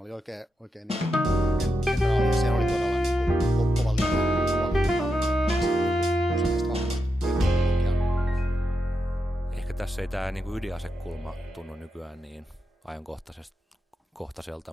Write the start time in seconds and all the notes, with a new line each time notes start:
0.90 snare
1.01 high tom
1.13 D#4, mid tom
1.24 F1 D#3 G3 C#4 F#4, open hi-hat
1.60 E1, closed hi-hat
1.83 open hi-hat
1.87 G4
1.97 A#1 G4, open hi-hat
2.19 G3 C#4 C5 F#5
2.32 cross-stick, closed hi-hat
2.59 F4
2.68 C2, open hi-hat
3.04 closed hi-hat
3.27 E2 F3 A#3 D#4 G4
3.40 A#1, open hi-hat
3.76 cross-stick, closed hi-hat
3.98 E1 D#4, snare, ride
4.11 F1 F#3 B3 E4 G#4
4.35 F3 A#3 D#4 G4
4.47 closed hi-hat
4.71 F#1 G4
4.84 C2, open hi-hat
4.89 F4
4.99 D4
5.12 D#4
5.22 cross-stick, closed hi-hat
5.47 F4, snare
5.61 F2 F3 A#3 D#4 G4, open hi-hat
6.02 closed hi-hat
6.30 F3 A#3 D#4 F4
6.44 C2, open hi-hat
6.73 snare
6.90 cross-stick, closed hi-hat
7.21 F3 A#3 D#4 G#4, open hi-hat
7.36 F2 F3
7.40 F1 C4, kick, crash
7.44 G#4 C5
7.72 cymbal swell
7.92 D#5
8.00 G#5
8.08 C6
8.17 F6
8.27 A#6
8.38 D#7